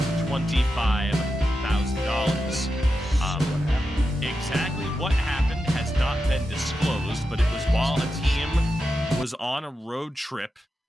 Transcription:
Already playing: clean electric guitar D4 A4, lead electric guitar D5
0.00 picked electric bass A1, distorted electric guitar A2 E3, clean electric guitar E4, snare
0.25 picked electric bass A1, distorted electric guitar A2 E3, clean electric guitar A3
0.55 picked electric bass C2, clean electric guitar C3, distorted electric guitar C3 G3 C4, kick, open hi-hat
0.83 picked electric bass C2, distorted electric guitar C3 G3, kick
1.11 picked electric bass C2, distorted electric guitar C3 G3, clean electric guitar G4, lead electric guitar E5, snare, open hi-hat
1.40 picked electric bass C2, distorted electric guitar C3 G3 C4, clean electric guitar E4, lead electric guitar C6, kick, snare
1.68 picked electric bass C2, distorted electric guitar C3 G3, clean electric guitar G4, lead electric guitar G5, kick, open hi-hat
1.97 picked electric bass C2, distorted electric guitar C3 G3 C4, clean electric guitar C5
2.10 lead electric guitar E5
2.25 picked electric bass C2, distorted electric guitar C3 G3, clean electric guitar G4, snare, open hi-hat
2.47 lead electric guitar C5
2.53 picked electric bass C2, distorted electric guitar C3 G3, clean electric guitar C4
2.82 picked electric bass G1, clean electric guitar G2, distorted electric guitar G2 D3 G3, kick, open hi-hat
3.12 picked electric bass G1, distorted electric guitar G2 D3, kick
3.40 picked electric bass G1, distorted electric guitar G2 D3, clean electric guitar D4, snare, open hi-hat
3.68 picked electric bass D1, distorted electric guitar G2 D3 G3, clean electric guitar A#3, kick
3.97 picked electric bass G1, distorted electric guitar G2 D3, clean electric guitar D4, kick, open hi-hat
4.25 picked electric bass A#1, distorted electric guitar G2 D3 G3, clean electric guitar G4
4.53 picked electric bass G1, distorted electric guitar G2 D3, clean electric guitar D4, lead electric guitar A5, snare, open hi-hat
4.81 picked electric bass G1, distorted electric guitar G2 D3, clean electric guitar G3, lead electric guitar D6
5.10 picked electric bass D1, distorted electric guitar D2 A2 D3, lead electric guitar A5, kick, open hi-hat
5.38 picked electric bass D1, distorted electric guitar D2 A2, kick
5.48 lead electric guitar F5
5.67 picked electric bass D1, distorted electric guitar D2 A2, snare, open hi-hat
5.87 lead electric guitar D5
5.95 picked electric bass D1, distorted electric guitar D2 A2 D3, kick, snare
6.24 picked electric bass D1, distorted electric guitar D2 A2, kick, open hi-hat
6.52 picked electric bass D1, distorted electric guitar D2 A2 D3, snare
6.81 picked electric bass D1, distorted electric guitar D2 A2, lead electric guitar A5, snare, open hi-hat
7.09 picked electric bass A#1, distorted electric guitar D2 A2, lead electric guitar G5
7.38 picked electric bass A1, distorted electric guitar A2 E3 A3, lead electric guitar E5, kick, open hi-hat
7.67 picked electric bass A1, distorted electric guitar A2 E3, kick
7.94 picked electric bass A1, distorted electric guitar A2 E3, lead electric guitar G5, snare, open hi-hat
8.24 picked electric bass E1, distorted electric guitar A2 E3 A3, lead electric guitar A5, kick
8.53 picked electric bass A1, distorted electric guitar A2 E3, kick, open hi-hat
8.80 picked electric bass D2, distorted electric guitar A2 E3 A3, lead electric guitar E5
9.09 picked electric bass A1, distorted electric guitar A2 E3, snare, open hi-hat

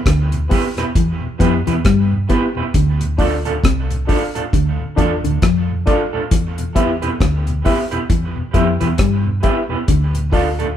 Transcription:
0.06 fingered electric bass D2, clean electric guitar D3, kick, cross-stick, closed hi-hat
0.32 tonewheel organ E2 B2, closed hi-hat
0.49 tonewheel organ E3 G3 B3, reed electric piano B3 E4 G4 B4, clean electric guitar B3 E4 G4 B4, kick, open hi-hat
0.77 tonewheel organ E2 B2, clean electric guitar B3 E4 G4 B4, cross-stick, closed hi-hat
0.95 fingered electric bass E2, clean electric guitar E3, kick, closed hi-hat
1.21 tonewheel organ E2 B2
1.39 fingered electric bass F2, tonewheel organ E3 G3 B3, clean electric guitar F3 B3 E4 G4 B4, reed electric piano B3 E4 G4 B4, kick, closed hi-hat
1.66 tonewheel organ E2 B2, fingered electric bass E2, clean electric guitar E3 B3 E4 G4 B4, closed hi-hat
1.85 fingered electric bass G2, clean electric guitar G3, kick, cross-stick, closed hi-hat
2.11 tonewheel organ E2 B2
2.29 tonewheel organ E3 G3 B3, reed electric piano B3 E4 G4 B4, clean electric guitar B3 E4 G4 B4, kick, closed hi-hat
2.55 tonewheel organ E2 B2, clean electric guitar B3 E4 G4 B4
2.74 fingered electric bass D2, clean electric guitar D3, kick, closed hi-hat
3.00 tonewheel organ D2 A2, closed hi-hat
3.18 tonewheel organ F3 A3 D4, clean electric guitar A3 D4 F4 A4, reed electric piano D4 F4 A4 D5, kick, open hi-hat
3.45 tonewheel organ D2 A2, clean electric guitar A3 D4 F4 A4, closed hi-hat
3.64 fingered electric bass C2, clean electric guitar C3, kick, cross-stick, closed hi-hat
3.90 tonewheel organ D2 A2, closed hi-hat
4.07 tonewheel organ F3 A3 D4, clean electric guitar A3 D4 F4 A4, reed electric piano D4 F4 A4 D5, kick, open hi-hat
4.35 tonewheel organ D2 A2, clean electric guitar A3 D4 F4 A4, closed hi-hat
4.53 fingered electric bass D2, clean electric guitar D3, kick, closed hi-hat
4.80 tonewheel organ D2 A2
4.97 fingered electric bass E2, clean electric guitar E3 A3 D4 F4 A4, tonewheel organ F3 A3 D4, reed electric piano D4 F4 A4 D5, kick, closed hi-hat
5.24 fingered electric bass D2, tonewheel organ D2 A2, clean electric guitar D3, closed hi-hat
5.42 fingered electric bass F2, clean electric guitar F3, kick, cross-stick, closed hi-hat
5.69 tonewheel organ D2 A2
5.86 tonewheel organ F3 A3 D4, clean electric guitar A3 D4 F4 A4, reed electric piano D4 F4 A4 D5, kick, closed hi-hat
6.13 tonewheel organ D2 A2, clean electric guitar A3 D4 F4 A4
6.31 fingered electric bass E2, clean electric guitar E3, kick, closed hi-hat
6.58 tonewheel organ E2 B2, closed hi-hat
6.75 tonewheel organ G3 B3 E4, clean electric guitar B3 E4 G4 B4, reed electric piano E4 G4 B4 E5, kick, closed hi-hat
7.02 tonewheel organ E2 B2, clean electric guitar B3 E4 G4 B4, closed hi-hat
7.20 fingered electric bass D2, clean electric guitar D3, kick, cross-stick, closed hi-hat
7.47 tonewheel organ E2 B2, closed hi-hat
7.64 tonewheel organ G3 B3 E4, clean electric guitar B3 E4 G4 B4, reed electric piano E4 G4 B4 E5, kick, open hi-hat
7.91 tonewheel organ E2 B2, clean electric guitar B3 E4 G4 B4, closed hi-hat
8.10 fingered electric bass E2, clean electric guitar E3, kick, closed hi-hat
8.36 tonewheel organ E2 B2
8.53 fingered electric bass F2, clean electric guitar F3 B3 E4 G4 B4, tonewheel organ G3 B3 E4, reed electric piano E4 G4 B4 E5, kick, closed hi-hat
8.80 tonewheel organ E2 B2, fingered electric bass E2, clean electric guitar E3 B3 E4 G4 B4, closed hi-hat
8.98 fingered electric bass G2, clean electric guitar G3, kick, cross-stick, closed hi-hat
9.24 tonewheel organ E2 B2
9.43 tonewheel organ G3 B3 E4, clean electric guitar B3 E4 G4 B4, reed electric piano E4 G4 B4 E5, kick, closed hi-hat
9.69 tonewheel organ E2 B2, clean electric guitar B3 E4 G4 B4
9.88 fingered electric bass D2, clean electric guitar D3, kick, closed hi-hat
10.14 tonewheel organ D2 A2, closed hi-hat
10.32 tonewheel organ A3 D4 F4, clean electric guitar A3 D4 F4 A4, reed electric piano F4 A4 D5 F5, kick, open hi-hat
10.59 tonewheel organ D2 A2, clean electric guitar A3 D4 F4 A4, closed hi-hat

